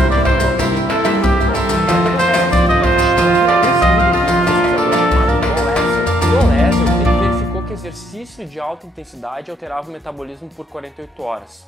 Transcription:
Already playing: G2 C3 E4
0.10 G3 A#3 E4 A#4 C5 D5 E5, pandeiro, maracas
0.24 E4 A#4 C5 E5, pandeiro, tamborim, surdo
0.39 A#4 C5 E5, pandeiro, maracas
0.58 C3 G3 A#3 E4 A#4 C5 E5, pandeiro, maracas, surdo
0.76 pandeiro, maracas
0.89 E4 A4 A#4 C5 E5, pandeiro, tamborim
1.04 G3 A#3 E4 A#4 C5 E5, pandeiro, tamborim, maracas
1.23 G2 C4 G4, pandeiro, tamborim, maracas, surdo
1.40 G3 A#3 E4 A#4 C5 E5, pandeiro, maracas
1.49 A#4
1.53 E4 A4 A#4 C5 E5, pandeiro, maracas
1.68 E3 A#4 C5 E5, pandeiro, maracas
1.87 F2 D#3 F3 A3 C4 F4 A4 C5 D#5, pandeiro, tamborim, maracas, surdo
2.06 pandeiro, tamborim, maracas
2.18 F4 A4 C5 D#5, pandeiro, maracas
2.33 D#3 A3 C4 F4 A4 C5 D#5, pandeiro, tamborim, maracas
2.52 C3 F3 D5, pandeiro, maracas, surdo
2.69 D#3 A3 C4 A4 C5 D#5, pandeiro, maracas
2.83 F4 A4 C5 D#5, pandeiro, tamborim, surdo
2.97 A4 C5 D#5, pandeiro, maracas
3.16 F2 D#3 F3 A3 C4 F4 A4 C5 D#5, pandeiro, maracas, surdo
3.35 pandeiro, maracas
3.47 F4 A4 C5 D5 D#5, pandeiro, tamborim
3.62 C3 D#3 A3 C4 F4 A4 C5 D#5, pandeiro, tamborim, maracas
3.82 C3 F3 D#5, pandeiro, tamborim, maracas, surdo
3.98 D#3 A3 C4 A4 C5 D#5 F5, pandeiro, maracas
4.12 F4 A4 C5 D#5, pandeiro
4.26 F3 A4 C5 D#5, pandeiro, maracas
4.45 A#2 F3 D4 A#4 D5 F5 A5, pandeiro, tamborim, maracas, surdo
4.64 pandeiro, tamborim, maracas
4.76 A4 A#4 D5 F5 A5, pandeiro
4.91 F3 A3 D4 A#4 D5 F5 A5, pandeiro, tamborim, maracas
5.11 F2 A#2, pandeiro, maracas, surdo
5.27 F3 A3 D4 A#4 D5 F5 A5, pandeiro, maracas
5.41 A#4 D5 F5 A5, pandeiro, tamborim
5.56 D5 F5 A5, pandeiro, maracas
5.75 A#2 F3 D4 A#4 D5 F5 A5, pandeiro, tamborim, maracas, surdo
5.93 pandeiro, maracas
6.06 A#4 D5 F5 A5, surdo, pandeiro, maracas
6.21 F3 A3 D4 A#4 D5 F5 A5, surdo, pandeiro, maracas
6.40 F2 A#3 D4, surdo, pandeiro, maracas
6.57 F3 D4 D5 F5 A5, pandeiro, maracas, surdo
6.71 A#4 D5 F5 A5, pandeiro, maracas
6.86 F3 D5 F5 A5, pandeiro, maracas, surdo
7.05 A#2 F3 A3 D4 A#4 D5 F5 A5, surdo

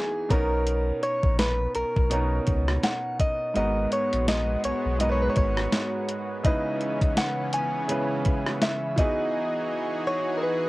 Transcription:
Already playing: E3 B3 D#4 F#4 G#4
0.29 B1 B2 B3 C#4 D#4 A#4, kick, closed hi-hat
0.67 closed hi-hat
1.03 C#5, closed hi-hat
1.23 A#1, kick
1.39 B4, snare, closed hi-hat
1.75 B1 A#4, closed hi-hat
1.96 B1, kick
2.10 B2 B3 C#4 D#4 A#4, closed hi-hat
2.47 C#2, kick, closed hi-hat
2.68 cross-stick
2.84 F#5, snare, closed hi-hat
3.20 D#5, kick, closed hi-hat
3.54 G#1 G#2 G#3 B3 F#4 A#4 D#5, closed hi-hat
3.92 C#5, closed hi-hat
4.13 A#1, closed hi-hat
4.28 D#5, snare, closed hi-hat
4.64 B1 C#5, closed hi-hat
4.86 B1
4.99 G#2 G#3 B3 F#4 A#4 D#5, closed hi-hat
5.09 B4 C#5
5.22 B4
5.30 C#5
5.36 G#1 C#5, kick, closed hi-hat
5.57 cross-stick
5.72 snare, closed hi-hat
6.09 closed hi-hat
6.43 C#3 E3 G#3 B3 C#4 D#4 E4 B4 D#5, kick, closed hi-hat
6.81 closed hi-hat
7.01 kick, closed hi-hat
7.17 F#5, snare, closed hi-hat
7.53 G#5, closed hi-hat
7.88 C#3 G#3 C#4 E4 B4, closed hi-hat
8.25 kick, closed hi-hat
8.46 cross-stick
8.62 E5, snare, closed hi-hat
8.96 E3 B3 D#4 F#4 G#4 D#5, kick, closed hi-hat
10.07 C#5
10.37 A#4
10.43 B4

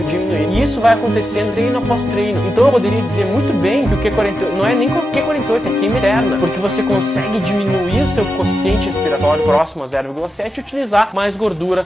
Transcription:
Already playing: D#4
0.02 G#2 G#4 B4 D#5
0.27 G#2 G#4 B4 D#5
0.53 G#2 C#4 G#4 B4 D#5, taiko
0.79 G#2 D#4 G#4 B4 D#5
1.04 G#2 G#4 B4 D#5
1.30 G#2 G#4 B4 D#5
1.56 G#2 C#4 G#4 B4 D#5
1.81 G#1 G#2 B3 G#4 B4 D#5
2.06 G#2 G#4 B4 D#5
2.32 G#2 G#4 B4 D#5
2.57 G#2 B3 G#4 B4 D#5
2.84 G#2 G#4 B4 D#5
3.09 G#2 G#3 G#4 B4 D#5
3.34 G#2 C#4 G#4 B4 D#5
3.60 G#2 G#4 B4 D#5
3.85 C2 C3 D#4 G4 C5 D#5, taiko
4.11 C3 G4 C5 D#5
4.36 C3 G4 C5 D#5
4.61 C3 D4 G4 C5 D#5
4.87 C3 D#4 G4 C5 D#5
5.12 C3 G4 C5 D#5
5.38 C3 G4 C5 D#5
5.62 C3 D4 G4 C5 D#5
5.88 C2 C3 C4 G4 C5 D#5
6.14 C3 G4 C5 D#5
6.39 C3 G4 C5 D#5
6.65 C3 C4 G4 C5 D#5
6.90 C3 G4 C5 D#5
7.16 C3 G4 C5 D#5
7.41 C3 G4 C5 D#5
7.66 C3 G4 C5 D#5
7.92 F#1 F#2 C#4 F#4 A#4 F#5, taiko
8.17 F#2 F#4 A#4 F#5
8.42 F#2 F#4 A#4 F#5
8.67 F#2 F#4 A#4 F#5, taiko
8.93 F#2 F#4 A#4 F#5
9.19 F#2 F#4 A#4 F#5
9.44 F#2 F#4 A#4 F#5

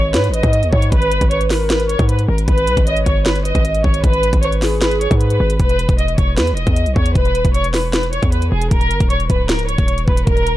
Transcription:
Already playing: G#1 C#5
0.14 G#2 B4, snare, closed hi-hat
0.24 closed hi-hat
0.29 G#1
0.34 B4 D#5, closed hi-hat
0.43 G#2, kick, closed hi-hat
0.53 D#5, closed hi-hat
0.63 D#2, closed hi-hat
0.72 G#2 C#5, kick
0.82 closed hi-hat
0.92 G#1 B4, kick, closed hi-hat
1.02 closed hi-hat
1.11 G1, closed hi-hat
1.21 G#1, kick, closed hi-hat
1.31 B4 C#5, closed hi-hat
1.41 closed hi-hat
1.50 A#4 B4, snare, open hi-hat
1.70 B4, snare, closed hi-hat
1.80 closed hi-hat
1.89 C#5, closed hi-hat
1.99 G#2, kick, closed hi-hat
2.09 B4, closed hi-hat
2.19 closed hi-hat
2.28 G#1 A#4
2.38 closed hi-hat
2.48 G#1 B4, kick, closed hi-hat
2.58 closed hi-hat
2.67 B1 B4, closed hi-hat
2.77 G#1, kick, closed hi-hat
2.87 C#5 D#5, closed hi-hat
2.97 closed hi-hat
3.06 G1 C#5, kick, closed hi-hat
3.26 B4, snare, closed hi-hat
3.35 closed hi-hat
3.45 B4 D#5, closed hi-hat
3.55 G#1, kick, closed hi-hat
3.65 D#5, closed hi-hat
3.75 closed hi-hat
3.84 G#1 C#5, kick
3.94 closed hi-hat
4.04 G#1 B4, kick, closed hi-hat
4.13 closed hi-hat
4.23 closed hi-hat
4.33 G#1, kick, closed hi-hat
4.42 B4 C#5, closed hi-hat
4.52 closed hi-hat
4.62 G#4 B4, snare, open hi-hat
4.81 B4, snare, closed hi-hat
4.91 closed hi-hat
5.01 C#5, closed hi-hat
5.11 G#2, kick, closed hi-hat
5.21 B4, closed hi-hat
5.30 closed hi-hat
5.40 G#1
5.50 closed hi-hat
5.59 E1 B4, kick, closed hi-hat
5.69 closed hi-hat
5.79 closed hi-hat
5.89 E1, kick, closed hi-hat
5.99 D#5, closed hi-hat
6.08 closed hi-hat
6.18 E1 C#5, kick, closed hi-hat
6.37 E2 B4, snare, closed hi-hat
6.47 closed hi-hat
6.52 E1
6.57 D#5, closed hi-hat
6.67 E2, kick, closed hi-hat
6.76 closed hi-hat
6.86 B1, closed hi-hat
6.96 E2 C#5, kick
7.06 closed hi-hat
7.15 E1 B4, kick, closed hi-hat
7.25 closed hi-hat
7.35 D#1, closed hi-hat
7.45 E1, kick, closed hi-hat
7.54 C#5, closed hi-hat
7.64 closed hi-hat
7.74 B4, snare, open hi-hat
7.93 B4, snare, closed hi-hat
8.03 closed hi-hat
8.13 C#5, closed hi-hat
8.23 E2, kick, closed hi-hat
8.32 B4, closed hi-hat
8.42 closed hi-hat
8.52 E1 G#4
8.62 closed hi-hat
8.71 D#1 A#4, kick, closed hi-hat
8.81 closed hi-hat
8.91 G1, closed hi-hat
9.00 D#1, kick, closed hi-hat
9.10 C#5, closed hi-hat
9.20 closed hi-hat
9.30 C#1 B4, kick, closed hi-hat
9.49 A#4, snare, closed hi-hat
9.59 closed hi-hat
9.68 C#5, closed hi-hat
9.78 D#1, kick, closed hi-hat
9.88 closed hi-hat
9.98 closed hi-hat
10.08 D#1 B4, kick
10.17 closed hi-hat
10.27 D#1 A#4, kick, closed hi-hat
10.37 closed hi-hat
10.47 closed hi-hat

